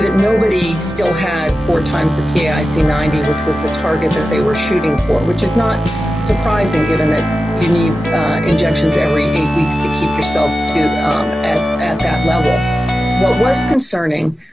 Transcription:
Already playing: C2 C3 E3 C4 G4 E5 G5
0.18 C4 E5, closed hi-hat
0.62 G3, snare, closed hi-hat
1.05 G4 B4, closed hi-hat
1.49 D2 D3 C4 D4 C5, kick, closed hi-hat
1.93 A3 D5, closed hi-hat
2.36 D3, snare, closed hi-hat
2.80 C4, kick, closed hi-hat
3.23 G4 E5, closed hi-hat
3.67 C4 D5, closed hi-hat
4.10 A3, snare, closed hi-hat
4.54 G4 E5, closed hi-hat
4.98 A1 A2 A3 A4 D5 E5, kick, closed hi-hat
5.41 E3 C5, closed hi-hat
5.85 E3, snare, closed hi-hat
6.29 C4 E5, kick, closed hi-hat
6.73 E4, closed hi-hat
7.17 C4 E5, closed hi-hat
7.61 A3, snare, closed hi-hat
8.05 E4 B4, closed hi-hat
8.48 D2 D3 D4 A4 D5 F#5, closed hi-hat
8.92 F#4 D5, closed hi-hat
9.36 A3 A5, closed hi-hat
9.80 D4, closed hi-hat
10.22 D3 E5 F#5, closed hi-hat
10.68 A3 D5, closed hi-hat
11.11 F#4 D5, closed hi-hat
11.56 A3 E5, closed hi-hat
11.99 B1 B2 B3 D5 F#5, closed hi-hat
12.44 F#4 B4, closed hi-hat
12.89 B3 F#5, closed hi-hat
13.32 D4 D5, closed hi-hat

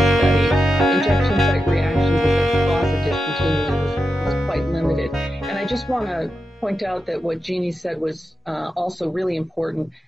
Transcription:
Already playing: F#1 A#3 C#4 F#4 A#4 C#5 F5
0.22 F#1 C#4 F#4 A#4 F5
0.51 F#1 C#4 D#4 F#4 A#4 G#5
0.79 C#4 F#4 A#4 F5
1.02 D#4
1.08 F#1 C#4 F#4 A#4 G#5
1.20 B3
1.29 C#4
1.37 F#1 C#4 F#4 A#4 F5
1.66 F#1 A#3 C#4 F#4 A#4 F5
1.95 F#1 C#4 F#4 A#4 F5
2.24 F#1 C#4 F#4 A#4 F5
2.53 F#1 C#4 F#4 A#4 F5
2.82 F#1 C#4 D#4 F#4 A#4 F5
3.11 C#4 F#4 A#4 C#5
3.39 F#1 C#4 F#4 A#4 C#5
3.68 F#1 A#3 C#4 F#4 A#4 F5
3.97 F#1 B3 C#4 F#4 A#4 F#5
4.26 C#2 C#3 C#4 G#4 B4 F5
4.55 C#2 C#4 G#4 B4 D#5
4.83 C#2 C#4 G#4 B4 C#5
5.12 C#2 C#4 D#4 G#4 B4 F5
5.41 C#4 G#4 B4 C#5
5.70 C#2 C#4 G#4 B4 G#5
5.99 C#2 C#4 G#4 B4 F5
6.27 B1 B2 A#3 F#4 A#4 C#5
6.35 D#5
6.85 B1 B3 F#4 A#4 D#5
7.14 B1 B3 F#4 A#4 D#5
7.43 B1 B3 D#4 F#4 A#4 D#5
7.72 B3 F#4 A#4 F#5
8.01 B1 B3 F#4 A#4 D#5
8.30 B1 B3 F#4 A#4 D#5
8.59 B1 B3 F#4 A#4 C#5

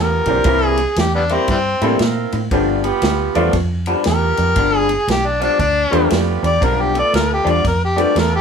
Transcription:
Already playing: E2 G3 B3 F4 G4 A#4
0.26 B1 E3 A#3 C4 D4 G4, muted clean electric guitar stroke, kick, ride
0.44 C2 C3 E3 G3 A#3 C4 D4 E4 G4, kick, ride
0.66 G#4
0.78 muted clean electric guitar stroke, ride
0.96 E2 G4, muted clean electric guitar stroke, snare, ride
1.15 G3 B3 D4
1.29 C3 G3 A#3 C4 E4, ride
1.48 G2 E3 G3 C4, muted clean electric guitar stroke, kick, snare, ride
1.81 A2 C3 E3 G3 A#3 C4 D4 E4 A4 A#4, ride
1.99 A#2 A#3 C4 E4 A#4, muted clean electric guitar stroke, snare, ride
2.32 A2, muted clean electric guitar stroke, ride
2.51 G1 G2 F3 A3 B3 D4 G4, kick, ride
2.83 G3 B3 F4 G4, muted clean electric guitar stroke, ride
3.02 D2, muted clean electric guitar stroke, snare, ride
3.35 E2 G2 F3 A3 B3 D4 F4, ride
3.53 F2, muted clean electric guitar stroke, kick, snare, ride
3.86 G2 F3 B3 D4, ride
4.04 E2 G3 B3 F4 G4 A#4, muted clean electric guitar stroke, snare, ride
4.37 F2, muted clean electric guitar stroke, ride
4.56 G1 G2 F3 B3 D4, kick, ride
4.78 G#4
4.89 muted clean electric guitar stroke, ride
5.08 B1 G4, muted clean electric guitar stroke, snare, ride
5.27 D4
5.40 G2 F3 B3 D4, ride
5.59 D2 D4, muted clean electric guitar stroke, kick, ride
5.90 E2 G2 F3 G3 A3 B3 D4 F4 G4, ride
6.09 F2 G3 B3 F4 G4, muted clean electric guitar stroke, snare, ride
6.43 E2 D5, muted clean electric guitar stroke, ride
6.61 B1 G2 F3 B3 D4 A#4, kick, ride
6.82 G4
6.94 A3 B3 F4 A4, muted clean electric guitar stroke, ride
6.99 D5
7.13 D2 A#4, muted clean electric guitar stroke, snare, ride
7.34 G4
7.45 E2 G2 F3 B3 D4, ride
7.50 D5
7.63 F2, muted clean electric guitar stroke, kick, snare, ride
7.68 A#4
7.85 G4
7.96 G2 F3 A3 B3 D4 G4, ride
8.01 D5
8.15 E2 A3 B3 F4 A4, muted clean electric guitar stroke, snare, ride
8.19 A#4
8.36 G4

